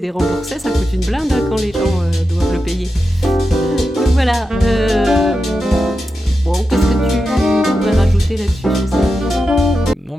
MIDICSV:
0, 0, Header, 1, 7, 480
1, 0, Start_track
1, 0, Key_signature, -2, "minor"
1, 0, Tempo, 275862
1, 341, Time_signature, 4, 2, 24, 8
1, 17282, End_track
2, 0, Start_track
2, 0, Title_t, "Alto saxophone"
2, 0, Program_c, 0, 65
2, 7832, Note_on_c, 0, 58, 62
2, 8305, Note_on_c, 0, 62, 70
2, 8331, Note_off_c, 0, 58, 0
2, 8500, Note_on_c, 0, 65, 68
2, 8527, Note_off_c, 0, 62, 0
2, 8789, Note_off_c, 0, 65, 0
2, 8811, Note_on_c, 0, 65, 82
2, 9279, Note_on_c, 0, 62, 69
2, 9305, Note_off_c, 0, 65, 0
2, 9465, Note_off_c, 0, 62, 0
2, 9465, Note_on_c, 0, 62, 63
2, 9751, Note_off_c, 0, 62, 0
2, 9763, Note_on_c, 0, 60, 63
2, 10381, Note_off_c, 0, 60, 0
2, 11694, Note_on_c, 0, 58, 61
2, 12129, Note_off_c, 0, 58, 0
2, 12155, Note_on_c, 0, 62, 68
2, 12599, Note_off_c, 0, 62, 0
2, 12633, Note_on_c, 0, 63, 76
2, 12829, Note_on_c, 0, 67, 92
2, 12855, Note_off_c, 0, 63, 0
2, 13274, Note_off_c, 0, 67, 0
2, 13284, Note_on_c, 0, 63, 67
2, 13418, Note_off_c, 0, 63, 0
2, 13594, Note_on_c, 0, 60, 61
2, 14038, Note_off_c, 0, 60, 0
2, 15531, Note_on_c, 0, 58, 62
2, 15967, Note_off_c, 0, 58, 0
2, 16017, Note_on_c, 0, 62, 61
2, 16173, Note_off_c, 0, 62, 0
2, 16184, Note_on_c, 0, 65, 72
2, 16450, Note_off_c, 0, 65, 0
2, 16482, Note_on_c, 0, 65, 80
2, 16966, Note_on_c, 0, 62, 68
2, 16992, Note_off_c, 0, 65, 0
2, 17148, Note_off_c, 0, 62, 0
2, 17164, Note_on_c, 0, 60, 67
2, 17282, Note_off_c, 0, 60, 0
2, 17282, End_track
3, 0, Start_track
3, 0, Title_t, "Grand piano"
3, 0, Program_c, 1, 0
3, 341, Note_on_c, 1, 62, 61
3, 355, Note_on_c, 1, 65, 53
3, 362, Note_on_c, 1, 69, 59
3, 375, Note_on_c, 1, 70, 64
3, 601, Note_off_c, 1, 62, 0
3, 608, Note_off_c, 1, 65, 0
3, 611, Note_off_c, 1, 69, 0
3, 618, Note_off_c, 1, 70, 0
3, 1112, Note_on_c, 1, 62, 51
3, 1125, Note_on_c, 1, 65, 48
3, 1133, Note_on_c, 1, 69, 46
3, 1136, Note_on_c, 1, 70, 57
3, 1283, Note_off_c, 1, 62, 0
3, 1290, Note_off_c, 1, 65, 0
3, 1293, Note_off_c, 1, 69, 0
3, 1295, Note_off_c, 1, 70, 0
3, 2269, Note_on_c, 1, 62, 52
3, 2276, Note_on_c, 1, 63, 42
3, 2292, Note_on_c, 1, 67, 45
3, 2298, Note_on_c, 1, 70, 52
3, 2524, Note_off_c, 1, 62, 0
3, 2528, Note_off_c, 1, 63, 0
3, 2536, Note_off_c, 1, 67, 0
3, 2539, Note_off_c, 1, 70, 0
3, 3026, Note_on_c, 1, 60, 58
3, 3038, Note_on_c, 1, 63, 54
3, 3039, Note_on_c, 1, 67, 45
3, 3049, Note_on_c, 1, 72, 64
3, 3200, Note_off_c, 1, 60, 0
3, 3205, Note_off_c, 1, 63, 0
3, 3206, Note_off_c, 1, 67, 0
3, 3211, Note_off_c, 1, 72, 0
3, 4186, Note_on_c, 1, 60, 51
3, 4198, Note_on_c, 1, 62, 45
3, 4200, Note_on_c, 1, 65, 44
3, 4214, Note_on_c, 1, 69, 51
3, 4443, Note_off_c, 1, 60, 0
3, 4449, Note_off_c, 1, 62, 0
3, 4450, Note_off_c, 1, 65, 0
3, 4456, Note_off_c, 1, 69, 0
3, 5609, Note_on_c, 1, 60, 54
3, 5627, Note_on_c, 1, 62, 47
3, 5636, Note_on_c, 1, 65, 53
3, 5647, Note_on_c, 1, 67, 64
3, 5874, Note_off_c, 1, 60, 0
3, 5883, Note_off_c, 1, 62, 0
3, 5888, Note_off_c, 1, 65, 0
3, 5893, Note_off_c, 1, 67, 0
3, 6102, Note_on_c, 1, 60, 58
3, 6117, Note_on_c, 1, 63, 53
3, 6127, Note_on_c, 1, 67, 50
3, 6135, Note_on_c, 1, 71, 61
3, 6812, Note_off_c, 1, 60, 0
3, 6819, Note_off_c, 1, 63, 0
3, 6824, Note_off_c, 1, 67, 0
3, 6828, Note_off_c, 1, 71, 0
3, 6884, Note_on_c, 1, 60, 58
3, 6887, Note_on_c, 1, 63, 54
3, 6893, Note_on_c, 1, 66, 55
3, 6909, Note_on_c, 1, 69, 60
3, 7048, Note_off_c, 1, 60, 0
3, 7050, Note_off_c, 1, 63, 0
3, 7053, Note_off_c, 1, 66, 0
3, 7061, Note_off_c, 1, 69, 0
3, 9945, Note_on_c, 1, 56, 47
3, 9955, Note_on_c, 1, 60, 47
3, 9968, Note_on_c, 1, 64, 51
3, 9978, Note_on_c, 1, 65, 57
3, 10202, Note_off_c, 1, 56, 0
3, 10207, Note_off_c, 1, 60, 0
3, 10214, Note_off_c, 1, 64, 0
3, 10219, Note_off_c, 1, 65, 0
3, 11678, Note_on_c, 1, 55, 66
3, 11690, Note_on_c, 1, 58, 52
3, 11695, Note_on_c, 1, 62, 55
3, 11707, Note_on_c, 1, 63, 66
3, 12307, Note_off_c, 1, 55, 0
3, 12313, Note_off_c, 1, 58, 0
3, 12315, Note_off_c, 1, 62, 0
3, 12321, Note_off_c, 1, 63, 0
3, 13306, Note_on_c, 1, 55, 51
3, 13324, Note_on_c, 1, 58, 47
3, 13325, Note_on_c, 1, 62, 46
3, 13335, Note_on_c, 1, 63, 58
3, 13783, Note_off_c, 1, 55, 0
3, 13792, Note_off_c, 1, 58, 0
3, 13793, Note_off_c, 1, 62, 0
3, 13798, Note_off_c, 1, 63, 0
3, 15034, Note_on_c, 1, 55, 60
3, 15036, Note_on_c, 1, 57, 52
3, 15057, Note_on_c, 1, 60, 52
3, 15067, Note_on_c, 1, 63, 67
3, 15204, Note_off_c, 1, 55, 0
3, 15205, Note_off_c, 1, 57, 0
3, 15215, Note_off_c, 1, 60, 0
3, 15220, Note_off_c, 1, 63, 0
3, 15516, Note_on_c, 1, 53, 58
3, 15531, Note_on_c, 1, 57, 56
3, 15540, Note_on_c, 1, 60, 55
3, 15546, Note_on_c, 1, 62, 62
3, 15685, Note_off_c, 1, 53, 0
3, 15692, Note_off_c, 1, 57, 0
3, 15697, Note_off_c, 1, 60, 0
3, 15700, Note_off_c, 1, 62, 0
3, 17136, Note_on_c, 1, 53, 49
3, 17158, Note_on_c, 1, 57, 45
3, 17160, Note_on_c, 1, 60, 52
3, 17171, Note_on_c, 1, 62, 52
3, 17282, Note_off_c, 1, 53, 0
3, 17282, Note_off_c, 1, 57, 0
3, 17282, Note_off_c, 1, 60, 0
3, 17282, Note_off_c, 1, 62, 0
3, 17282, End_track
4, 0, Start_track
4, 0, Title_t, "Trombone"
4, 0, Program_c, 2, 57
4, 7870, Note_on_c, 2, 55, 68
4, 8353, Note_on_c, 2, 58, 82
4, 8379, Note_off_c, 2, 55, 0
4, 8553, Note_on_c, 2, 60, 92
4, 8580, Note_off_c, 2, 58, 0
4, 8816, Note_off_c, 2, 60, 0
4, 8829, Note_on_c, 2, 62, 95
4, 9305, Note_on_c, 2, 58, 81
4, 9331, Note_off_c, 2, 62, 0
4, 9495, Note_on_c, 2, 57, 79
4, 9521, Note_off_c, 2, 58, 0
4, 9766, Note_off_c, 2, 57, 0
4, 9777, Note_on_c, 2, 56, 73
4, 10388, Note_off_c, 2, 56, 0
4, 11702, Note_on_c, 2, 55, 67
4, 12133, Note_off_c, 2, 55, 0
4, 12201, Note_on_c, 2, 58, 85
4, 12623, Note_off_c, 2, 58, 0
4, 12680, Note_on_c, 2, 60, 92
4, 12877, Note_on_c, 2, 63, 95
4, 12903, Note_off_c, 2, 60, 0
4, 13329, Note_off_c, 2, 63, 0
4, 13349, Note_on_c, 2, 60, 77
4, 13468, Note_off_c, 2, 60, 0
4, 13637, Note_on_c, 2, 57, 78
4, 14061, Note_off_c, 2, 57, 0
4, 15561, Note_on_c, 2, 55, 75
4, 15983, Note_off_c, 2, 55, 0
4, 16047, Note_on_c, 2, 58, 84
4, 16198, Note_off_c, 2, 58, 0
4, 16218, Note_on_c, 2, 60, 86
4, 16469, Note_off_c, 2, 60, 0
4, 16482, Note_on_c, 2, 62, 91
4, 16976, Note_on_c, 2, 58, 75
4, 17002, Note_off_c, 2, 62, 0
4, 17153, Note_off_c, 2, 58, 0
4, 17181, Note_on_c, 2, 57, 75
4, 17282, Note_off_c, 2, 57, 0
4, 17282, End_track
5, 0, Start_track
5, 0, Title_t, "Upright bass"
5, 0, Program_c, 3, 32
5, 328, Note_on_c, 3, 31, 69
5, 1246, Note_off_c, 3, 31, 0
5, 1295, Note_on_c, 3, 34, 72
5, 2012, Note_off_c, 3, 34, 0
5, 2046, Note_on_c, 3, 34, 58
5, 2234, Note_off_c, 3, 34, 0
5, 2257, Note_on_c, 3, 36, 76
5, 2973, Note_off_c, 3, 36, 0
5, 3220, Note_on_c, 3, 41, 74
5, 4131, Note_off_c, 3, 41, 0
5, 4179, Note_on_c, 3, 34, 67
5, 5091, Note_off_c, 3, 34, 0
5, 5133, Note_on_c, 3, 29, 70
5, 6048, Note_off_c, 3, 29, 0
5, 6093, Note_on_c, 3, 33, 69
5, 6542, Note_off_c, 3, 33, 0
5, 6576, Note_on_c, 3, 45, 74
5, 7024, Note_off_c, 3, 45, 0
5, 7058, Note_on_c, 3, 38, 77
5, 7654, Note_off_c, 3, 38, 0
5, 7691, Note_on_c, 3, 36, 44
5, 7844, Note_off_c, 3, 36, 0
5, 7860, Note_on_c, 3, 30, 53
5, 8009, Note_off_c, 3, 30, 0
5, 8018, Note_on_c, 3, 31, 78
5, 8931, Note_off_c, 3, 31, 0
5, 8979, Note_on_c, 3, 34, 74
5, 9694, Note_off_c, 3, 34, 0
5, 9940, Note_on_c, 3, 38, 80
5, 10852, Note_off_c, 3, 38, 0
5, 10898, Note_on_c, 3, 37, 74
5, 11811, Note_off_c, 3, 37, 0
5, 11855, Note_on_c, 3, 36, 76
5, 12573, Note_off_c, 3, 36, 0
5, 12818, Note_on_c, 3, 31, 77
5, 13534, Note_off_c, 3, 31, 0
5, 13780, Note_on_c, 3, 29, 81
5, 14227, Note_off_c, 3, 29, 0
5, 14263, Note_on_c, 3, 39, 67
5, 14708, Note_off_c, 3, 39, 0
5, 14749, Note_on_c, 3, 36, 82
5, 15656, Note_off_c, 3, 36, 0
5, 15703, Note_on_c, 3, 34, 73
5, 16416, Note_off_c, 3, 34, 0
5, 16450, Note_on_c, 3, 33, 65
5, 16636, Note_off_c, 3, 33, 0
5, 16667, Note_on_c, 3, 29, 73
5, 17282, Note_off_c, 3, 29, 0
5, 17282, End_track
6, 0, Start_track
6, 0, Title_t, "Muted upright bass strokes"
6, 3027, Note_on_c, 9, 29, 34
6, 3201, Note_off_c, 9, 29, 0
6, 12622, Note_on_c, 9, 29, 35
6, 12796, Note_off_c, 9, 29, 0
6, 13581, Note_on_c, 9, 29, 32
6, 13755, Note_off_c, 9, 29, 0
6, 17282, End_track
7, 0, Start_track
7, 0, Title_t, "Drums"
7, 337, Note_on_c, 9, 46, 35
7, 342, Note_on_c, 9, 36, 27
7, 511, Note_off_c, 9, 46, 0
7, 516, Note_off_c, 9, 36, 0
7, 822, Note_on_c, 9, 42, 41
7, 996, Note_off_c, 9, 42, 0
7, 1108, Note_on_c, 9, 46, 31
7, 1282, Note_off_c, 9, 46, 0
7, 1295, Note_on_c, 9, 46, 33
7, 1304, Note_on_c, 9, 36, 24
7, 1469, Note_off_c, 9, 46, 0
7, 1478, Note_off_c, 9, 36, 0
7, 1775, Note_on_c, 9, 42, 42
7, 1949, Note_off_c, 9, 42, 0
7, 2063, Note_on_c, 9, 46, 26
7, 2237, Note_off_c, 9, 46, 0
7, 2252, Note_on_c, 9, 46, 38
7, 2263, Note_on_c, 9, 36, 31
7, 2426, Note_off_c, 9, 46, 0
7, 2437, Note_off_c, 9, 36, 0
7, 2736, Note_on_c, 9, 42, 45
7, 2910, Note_off_c, 9, 42, 0
7, 3026, Note_on_c, 9, 46, 29
7, 3200, Note_off_c, 9, 46, 0
7, 3222, Note_on_c, 9, 46, 32
7, 3229, Note_on_c, 9, 36, 29
7, 3396, Note_off_c, 9, 46, 0
7, 3403, Note_off_c, 9, 36, 0
7, 3699, Note_on_c, 9, 42, 43
7, 3873, Note_off_c, 9, 42, 0
7, 3985, Note_on_c, 9, 46, 25
7, 4159, Note_off_c, 9, 46, 0
7, 4178, Note_on_c, 9, 46, 33
7, 4185, Note_on_c, 9, 36, 26
7, 4352, Note_off_c, 9, 46, 0
7, 4359, Note_off_c, 9, 36, 0
7, 4660, Note_on_c, 9, 42, 41
7, 4834, Note_off_c, 9, 42, 0
7, 4950, Note_on_c, 9, 46, 32
7, 5124, Note_off_c, 9, 46, 0
7, 5140, Note_on_c, 9, 46, 34
7, 5145, Note_on_c, 9, 36, 25
7, 5314, Note_off_c, 9, 46, 0
7, 5319, Note_off_c, 9, 36, 0
7, 5614, Note_on_c, 9, 42, 42
7, 5788, Note_off_c, 9, 42, 0
7, 5907, Note_on_c, 9, 46, 29
7, 6081, Note_off_c, 9, 46, 0
7, 6103, Note_on_c, 9, 46, 34
7, 6104, Note_on_c, 9, 36, 32
7, 6277, Note_off_c, 9, 46, 0
7, 6278, Note_off_c, 9, 36, 0
7, 6573, Note_on_c, 9, 42, 41
7, 6747, Note_off_c, 9, 42, 0
7, 6863, Note_on_c, 9, 46, 31
7, 7037, Note_off_c, 9, 46, 0
7, 7055, Note_on_c, 9, 46, 35
7, 7062, Note_on_c, 9, 36, 27
7, 7229, Note_off_c, 9, 46, 0
7, 7236, Note_off_c, 9, 36, 0
7, 7539, Note_on_c, 9, 42, 42
7, 7713, Note_off_c, 9, 42, 0
7, 8012, Note_on_c, 9, 46, 35
7, 8022, Note_on_c, 9, 36, 30
7, 8186, Note_off_c, 9, 46, 0
7, 8196, Note_off_c, 9, 36, 0
7, 8495, Note_on_c, 9, 42, 45
7, 8669, Note_off_c, 9, 42, 0
7, 8778, Note_on_c, 9, 46, 33
7, 8952, Note_off_c, 9, 46, 0
7, 8968, Note_on_c, 9, 46, 32
7, 8979, Note_on_c, 9, 36, 25
7, 9142, Note_off_c, 9, 46, 0
7, 9153, Note_off_c, 9, 36, 0
7, 9458, Note_on_c, 9, 42, 46
7, 9632, Note_off_c, 9, 42, 0
7, 9745, Note_on_c, 9, 46, 28
7, 9919, Note_off_c, 9, 46, 0
7, 9935, Note_on_c, 9, 46, 37
7, 9944, Note_on_c, 9, 36, 30
7, 10109, Note_off_c, 9, 46, 0
7, 10118, Note_off_c, 9, 36, 0
7, 10411, Note_on_c, 9, 42, 40
7, 10585, Note_off_c, 9, 42, 0
7, 10698, Note_on_c, 9, 46, 33
7, 10872, Note_off_c, 9, 46, 0
7, 10896, Note_on_c, 9, 46, 38
7, 10907, Note_on_c, 9, 36, 25
7, 11070, Note_off_c, 9, 46, 0
7, 11081, Note_off_c, 9, 36, 0
7, 11376, Note_on_c, 9, 42, 46
7, 11550, Note_off_c, 9, 42, 0
7, 11661, Note_on_c, 9, 46, 33
7, 11835, Note_off_c, 9, 46, 0
7, 11855, Note_on_c, 9, 46, 40
7, 11865, Note_on_c, 9, 36, 31
7, 12029, Note_off_c, 9, 46, 0
7, 12039, Note_off_c, 9, 36, 0
7, 12339, Note_on_c, 9, 42, 42
7, 12513, Note_off_c, 9, 42, 0
7, 12628, Note_on_c, 9, 46, 34
7, 12802, Note_off_c, 9, 46, 0
7, 12820, Note_on_c, 9, 46, 37
7, 12828, Note_on_c, 9, 36, 30
7, 12994, Note_off_c, 9, 46, 0
7, 13002, Note_off_c, 9, 36, 0
7, 13299, Note_on_c, 9, 42, 45
7, 13473, Note_off_c, 9, 42, 0
7, 13595, Note_on_c, 9, 46, 28
7, 13769, Note_off_c, 9, 46, 0
7, 13784, Note_on_c, 9, 46, 33
7, 13791, Note_on_c, 9, 36, 32
7, 13958, Note_off_c, 9, 46, 0
7, 13965, Note_off_c, 9, 36, 0
7, 14262, Note_on_c, 9, 42, 46
7, 14436, Note_off_c, 9, 42, 0
7, 14559, Note_on_c, 9, 46, 37
7, 14733, Note_off_c, 9, 46, 0
7, 14749, Note_on_c, 9, 46, 35
7, 14753, Note_on_c, 9, 36, 26
7, 14923, Note_off_c, 9, 46, 0
7, 14927, Note_off_c, 9, 36, 0
7, 15219, Note_on_c, 9, 42, 42
7, 15393, Note_off_c, 9, 42, 0
7, 15507, Note_on_c, 9, 46, 30
7, 15681, Note_off_c, 9, 46, 0
7, 15700, Note_on_c, 9, 46, 36
7, 15708, Note_on_c, 9, 36, 30
7, 15874, Note_off_c, 9, 46, 0
7, 15882, Note_off_c, 9, 36, 0
7, 16184, Note_on_c, 9, 42, 47
7, 16358, Note_off_c, 9, 42, 0
7, 16659, Note_on_c, 9, 46, 37
7, 16667, Note_on_c, 9, 36, 28
7, 16833, Note_off_c, 9, 46, 0
7, 16841, Note_off_c, 9, 36, 0
7, 17152, Note_on_c, 9, 42, 42
7, 17282, Note_off_c, 9, 42, 0
7, 17282, End_track
0, 0, End_of_file